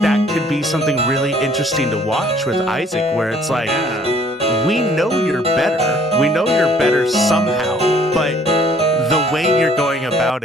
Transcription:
0.00 0.20 G#2 medium
0.00 0.24 G#4 medium
0.28 0.53 E3 medium
0.28 0.58 C5 medium
0.63 0.88 D#3 medium
0.63 0.81 C#5 medium
0.81 0.99 D#5 medium
0.97 1.24 C#3 medium
0.97 1.16 E5 medium
1.16 1.34 C#5 medium
1.32 1.60 C3 medium
1.32 1.52 D#5 medium
1.54 1.73 C#5 medium
1.72 2.00 D#3 soft
1.72 2.12 C5 medium
2.12 2.41 C#3 medium
2.12 2.20 C#5 medium
2.22 2.29 D#5 medium
2.29 3.66 C#5 medium
2.53 2.81 F#3 soft
2.92 3.20 E3 soft
3.32 3.58 D#3 medium
3.67 3.94 C#3 soft
3.67 4.03 E4 medium
3.67 4.03 G#4 soft
3.67 4.04 C#5 medium
4.04 4.31 B2 soft
4.04 4.41 B4 medium
4.40 4.69 C#3 medium
4.40 5.07 E4 medium
4.40 5.07 G#4 medium
4.40 5.00 C#5 medium
4.76 5.04 D#3 medium
5.10 5.38 F#3 medium
5.10 5.39 D#5 medium
5.45 5.72 E3 medium
5.45 5.79 E5 medium
5.78 6.06 D#3 medium
5.78 6.11 C5 medium
5.78 6.10 D#5 medium
5.78 6.12 F#5 medium
6.11 6.39 G#3 soft
6.11 6.41 D#5 medium
6.46 6.74 E3 medium
6.46 6.78 E4 medium
6.46 6.78 G#4 medium
6.46 6.80 C#5 medium
6.80 7.07 B2 medium
6.80 7.09 B4 medium
7.13 7.40 G#2 soft
7.13 7.29 E4 medium
7.13 7.30 G#4 medium
7.13 7.30 C#5 medium
7.29 7.63 D#5 medium
7.47 7.73 B2 medium
7.63 7.80 C#5 medium
7.79 8.06 D#3 medium
7.79 8.11 F#4 medium
7.79 8.11 G#4 medium
7.79 8.11 C5 medium
8.12 8.39 D#2 medium
8.12 8.40 C5 medium
8.46 8.72 E3 medium
8.46 8.77 E4 medium
8.46 8.77 G#4 medium
8.46 8.78 C#5 medium
8.79 9.05 D#3 medium
8.79 9.06 D#5 medium
9.10 9.37 C#3 medium
9.10 9.26 G#4 medium
9.10 9.26 C#5 medium
9.10 9.27 E5 medium
9.27 9.43 F#5 medium
9.44 9.70 B2 medium
9.44 9.77 E5 medium
9.77 10.04 C#3 medium
9.77 10.11 D#5 medium
10.11 10.30 E3 medium
10.11 10.30 C#5 medium

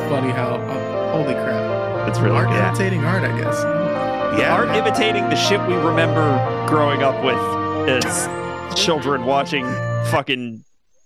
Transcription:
0.00 0.34 A#1 medium
0.00 0.34 A#2 medium
0.00 0.19 D#3 medium
0.00 0.42 D4 medium
0.00 0.42 G4 soft
0.00 0.42 A#4 soft
0.00 0.42 D#5 soft
0.18 0.45 A#3 medium
0.42 1.10 A1 medium
0.42 1.09 A2 medium
0.42 0.93 A3 medium
0.42 1.17 C4 medium
0.68 1.42 F4 medium
0.68 1.43 C5 soft
0.68 1.42 D#5 soft
0.94 1.18 G3 medium
1.19 1.86 A1 medium
1.19 1.86 A2 medium
1.19 1.69 A3 medium
1.19 2.67 F4 medium
1.44 1.94 F4 soft
1.44 1.94 C5 soft
1.44 1.94 D#5 soft
1.69 1.96 G3 medium
1.95 2.62 A#1 medium
1.95 2.66 A#2 medium
1.95 2.61 A#2 medium
1.95 2.45 F3 medium
1.95 2.19 F4 medium
1.95 2.19 A#4 soft
1.95 2.19 D5 soft
2.20 2.94 F4 medium
2.20 2.94 A#4 medium
2.20 2.94 D5 soft
2.45 2.70 A#3 medium
2.70 3.37 A#1 medium
2.70 3.36 A#2 medium
2.70 2.79 D4 medium
2.95 3.20 F4 medium
2.95 3.44 F4 soft
2.95 3.44 A#4 soft
2.95 3.44 D5 soft
3.21 4.18 D#4 medium
3.45 4.11 A1 medium
3.45 4.11 A2 medium
3.45 3.97 D4 medium
3.70 4.43 F#4 medium
3.70 4.43 C5 medium
3.70 4.43 D#5 medium
3.96 4.20 C4 medium
4.20 4.86 A1 medium
4.20 4.86 A2 medium
4.20 6.46 C4 medium
4.20 4.71 D4 medium
4.45 4.94 F#4 medium
4.45 4.94 C5 medium
4.45 4.94 D#5 medium
4.70 4.94 C4 medium
4.95 5.61 A#1 medium
4.95 5.62 A#2 medium
4.95 5.47 F4 medium
4.95 5.19 F4 medium
4.95 5.19 A#4 soft
4.95 5.18 D5 medium
5.20 5.69 F4 medium
5.20 5.69 A#4 medium
5.20 5.69 D5 medium
5.45 5.70 D#4 medium
5.70 6.37 A#1 medium
5.70 6.37 A#2 medium
5.70 5.97 A#3 medium
5.70 5.95 G4 soft
5.70 5.95 A#4 medium
5.70 5.94 D#5 medium
5.95 6.23 G3 medium
5.95 6.45 G4 medium
5.95 6.45 A#4 soft
5.95 6.45 D#5 medium
6.21 6.47 C4 medium
6.45 7.13 A#1 medium
6.45 7.13 A#2 medium
6.45 7.18 A#2 medium
6.45 6.96 A#3 medium
6.45 7.22 D4 medium
6.45 6.70 F4 soft
6.45 6.70 A#4 soft
6.45 6.70 D5 soft
6.71 7.21 F4 soft
6.71 7.21 A#4 medium
6.71 7.21 D5 medium
6.97 7.24 A3 medium
7.22 7.92 G1 soft
7.22 7.92 G2 medium
7.22 7.74 A#3 medium
7.22 8.00 D#4 medium
7.22 7.48 D#4 soft
7.22 7.48 A#4 soft
7.22 7.48 D#5 soft
7.49 8.01 D#4 soft
7.49 8.01 A#4 soft
7.49 8.01 D#5 soft
7.74 8.00 D#3 medium
8.01 8.72 F1 soft
8.01 8.72 F2 soft
8.01 8.80 F3 medium
8.01 9.21 F4 medium
8.01 8.28 F4 soft
8.01 8.28 A#4 soft
8.01 8.27 D5 soft
8.28 8.80 F4 soft
8.28 8.81 A#4 soft
8.28 8.80 D5 soft
8.81 9.52 F1 soft
8.81 9.52 F2 soft
8.81 9.06 F4 soft
8.81 9.06 A4 soft
8.81 9.05 C5 soft
9.07 9.60 F4 soft
9.07 9.60 A4 soft
9.07 9.60 C5 soft
9.60 10.16 A#1 soft
9.60 10.16 A#2 soft
9.60 10.09 D5 medium
9.87 10.16 D4 soft
9.87 10.16 F4 soft
9.87 10.16 A#4 soft
10.12 10.16 A5 medium

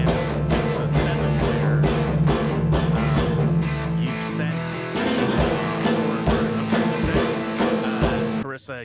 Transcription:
0.00 0.91 A4 medium
0.00 0.92 C5 medium
0.00 0.93 E5 medium
0.06 0.28 A2 medium
0.06 0.28 E3 medium
0.06 0.29 A3 loud
0.06 kick loud
0.06 snare loud
0.06 floor tom medium
0.29 0.48 A2 medium
0.29 0.48 E3 medium
0.29 floor tom medium
0.49 0.70 A2 loud
0.49 0.70 E3 medium
0.49 0.72 A3 loud
0.49 kick loud
0.49 snare loud
0.49 clap loud
0.49 floor tom medium
0.71 0.92 A2 medium
0.71 0.92 E3 medium
0.71 floor tom medium
0.92 1.14 D3 medium
0.92 1.15 A3 medium
0.92 1.16 D4 medium
0.92 1.37 D4 medium
0.92 1.40 A4 medium
0.92 kick loud
0.92 snare loud
0.92 floor tom medium
0.97 1.38 D5 medium
1.15 1.37 D3 medium
1.15 1.38 A3 medium
1.15 1.38 D4 medium
1.15 floor tom medium
1.37 1.60 G2 medium
1.37 1.60 D3 medium
1.37 1.60 G3 medium
1.37 1.83 D4 medium
1.37 1.84 G4 medium
1.37 1.84 D5 medium
1.37 kick loud
1.37 clap loud
1.37 floor tom medium
1.42 snare medium
1.62 1.82 G2 medium
1.62 1.82 D3 medium
1.62 floor tom medium
1.81 2.04 A2 medium
1.81 2.05 E3 medium
1.81 2.05 A3 loud
1.81 4.44 E4 medium
1.81 4.44 A4 medium
1.81 4.45 C5 medium
1.81 kick loud
1.81 snare loud
1.81 floor tom medium
2.06 2.26 A2 medium
2.06 2.26 E3 medium
2.06 floor tom medium
2.27 2.49 A2 medium
2.27 2.49 E3 loud
2.27 2.50 A3 medium
2.27 kick loud
2.27 snare loud
2.27 clap loud
2.27 floor tom medium
2.50 2.71 A2 medium
2.50 2.71 E3 medium
2.50 floor tom medium
2.72 2.93 A2 medium
2.72 2.93 E3 medium
2.72 kick loud
2.72 snare loud
2.72 floor tom medium
2.93 3.16 A2 medium
2.93 3.16 E3 medium
2.93 floor tom medium
2.97 3.17 A3 medium
3.15 3.37 A2 medium
3.15 3.37 E3 medium
3.15 kick medium
3.15 snare loud
3.15 clap medium
3.15 floor tom medium
3.37 3.59 A2 medium
3.37 3.59 E3 medium
3.37 floor tom medium
3.61 3.82 A2 medium
3.61 3.82 E3 medium
3.61 3.83 A3 loud
3.84 4.04 A2 medium
3.84 4.04 E3 medium
4.06 4.26 A2 medium
4.06 4.27 E3 loud
4.06 4.27 A3 loud
4.30 4.49 A2 medium
4.30 4.48 E3 medium
4.47 4.71 E2 medium
4.47 4.71 B2 medium
4.47 4.93 E4 medium
4.47 4.93 B4 medium
4.47 4.93 E5 medium
4.52 4.71 E3 loud
4.72 4.93 E2 medium
4.72 4.93 B2 medium
4.72 4.94 E3 medium
4.93 5.15 C3 medium
4.93 5.16 G3 medium
4.93 5.37 G4 medium
4.93 5.38 C5 medium
4.93 5.39 G5 medium
4.93 snare soft
4.97 5.16 C4 medium
5.05 snare medium
5.16 5.37 C3 medium
5.16 5.37 G3 medium
5.16 snare medium
5.28 snare medium
5.37 6.90 A2 medium
5.37 6.94 E3 loud
5.37 8.43 A4 medium
5.37 8.43 C5 medium
5.37 8.43 E5 medium
5.37 kick loud
5.37 snare loud
5.37 open hi-hat medium
5.42 6.91 A3 loud
5.82 snare loud
5.82 clap loud
5.82 open hi-hat medium
6.27 kick loud
6.27 snare loud
6.27 open hi-hat medium
6.70 snare loud
6.70 clap loud
6.70 open hi-hat medium
6.92 7.16 E3 medium
6.92 7.12 A3 medium
6.97 7.12 A2 medium
7.03 kick medium
7.13 8.43 A2 loud
7.13 8.43 E3 loud
7.13 kick loud
7.13 snare loud
7.13 open hi-hat medium
7.18 8.43 A3 loud
7.58 snare loud
7.58 clap loud
7.58 open hi-hat medium
8.01 kick loud
8.01 snare loud
8.01 open hi-hat medium

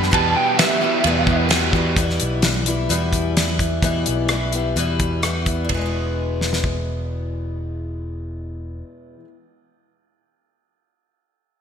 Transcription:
0.00 0.11 F#2 loud
0.00 0.11 G3 medium
0.00 0.12 B3 medium
0.00 0.12 D4 medium
0.00 0.14 G4 medium
0.00 0.14 A4 medium
0.00 0.12 B5 loud
0.00 snare soft
0.11 0.58 E2 medium
0.11 0.34 E2 loud
0.11 0.58 B2 medium
0.11 0.58 E3 medium
0.11 0.58 G3 medium
0.11 0.59 B3 medium
0.11 0.60 G4 loud
0.11 0.36 A5 loud
0.11 kick loud
0.11 ride bell medium
0.36 0.58 G5 medium
0.58 0.82 E3 medium
0.58 0.82 G3 medium
0.58 0.81 B3 medium
0.58 0.80 F#4 medium
0.58 0.80 G4 medium
0.58 1.48 E5 loud
0.58 snare loud
0.58 ride bell medium
0.81 1.06 E3 medium
0.81 1.05 G3 soft
0.81 1.05 B3 soft
0.81 1.05 F#4 medium
0.81 1.04 G4 medium
1.04 1.70 E2 medium
1.04 1.51 E2 medium
1.04 1.52 B2 medium
1.04 1.48 E3 medium
1.04 1.49 G3 medium
1.04 1.50 B3 medium
1.04 1.23 G4 loud
1.04 ride bell medium
1.24 1.49 E3 medium
1.24 1.50 G3 medium
1.24 1.51 B3 medium
1.24 1.51 G4 medium
1.24 kick medium
1.49 1.73 E3 medium
1.49 1.74 G3 medium
1.49 1.74 B3 medium
1.49 1.73 F#4 medium
1.49 1.97 G4 medium
1.49 snare loud
1.49 ride bell medium
1.73 1.95 E2 loud
1.73 1.97 E3 soft
1.73 1.96 G3 soft
1.73 1.97 B3 medium
1.73 1.98 F#4 medium
1.73 kick medium
1.96 2.18 E2 loud
1.96 2.43 E2 medium
1.96 2.44 B2 medium
1.96 2.44 E3 medium
1.96 2.44 G3 medium
1.96 2.46 B3 medium
1.96 2.47 E4 medium
1.96 kick loud
1.96 closed hi-hat medium
2.10 snare soft
2.20 2.87 B1 medium
2.20 closed hi-hat medium
2.42 2.67 E3 medium
2.42 2.68 G3 medium
2.42 snare loud
2.42 closed hi-hat medium
2.47 2.67 B3 medium
2.47 2.67 E4 medium
2.66 2.89 E3 soft
2.66 2.89 G3 soft
2.66 2.89 B3 soft
2.66 2.90 E4 medium
2.66 closed hi-hat medium
2.89 3.36 E2 medium
2.89 3.79 E2 loud
2.89 3.36 B2 medium
2.89 3.36 E3 medium
2.89 3.36 G3 medium
2.89 3.37 B3 medium
2.89 3.39 E4 medium
2.89 closed hi-hat medium
3.13 kick medium
3.13 closed hi-hat medium
3.37 3.83 E3 medium
3.37 3.83 G3 medium
3.37 3.84 B3 medium
3.37 3.84 E4 medium
3.37 snare loud
3.37 closed hi-hat medium
3.59 kick medium
3.59 closed hi-hat medium
3.82 4.04 E2 loud
3.82 4.30 E2 medium
3.82 4.30 B2 medium
3.82 4.29 E3 medium
3.82 4.30 G3 medium
3.82 4.30 B3 medium
3.82 4.30 E4 medium
3.82 kick loud
3.82 closed hi-hat medium
4.06 4.73 B1 medium
4.06 closed hi-hat medium
4.29 4.53 E3 medium
4.29 4.54 G3 medium
4.29 cross-stick loud
4.29 closed hi-hat medium
4.33 4.54 B3 medium
4.33 4.53 E4 medium
4.52 4.76 E3 soft
4.52 4.76 G3 soft
4.52 4.76 B3 medium
4.52 4.77 E4 soft
4.52 closed hi-hat medium
4.76 5.66 E2 loud
4.76 5.23 E2 medium
4.76 5.23 B2 medium
4.76 5.21 E3 medium
4.76 5.23 G3 medium
4.76 5.23 B3 medium
4.76 5.24 E4 medium
4.76 closed hi-hat medium
5.00 kick medium
5.00 closed hi-hat medium
5.22 5.70 E3 medium
5.22 5.71 G3 medium
5.22 5.71 B3 medium
5.22 5.71 E4 medium
5.22 cross-stick loud
5.22 closed hi-hat medium
5.46 kick medium
5.46 closed hi-hat medium
5.65 9.15 E2 medium
5.69 8.81 E1 medium
5.69 9.20 B2 medium
5.69 kick medium
5.69 ride medium
5.74 9.24 E3 medium
5.74 9.27 G#3 medium
5.81 9.31 B3 medium
5.86 9.36 E4 medium
6.41 snare medium
6.53 snare medium
6.64 kick medium

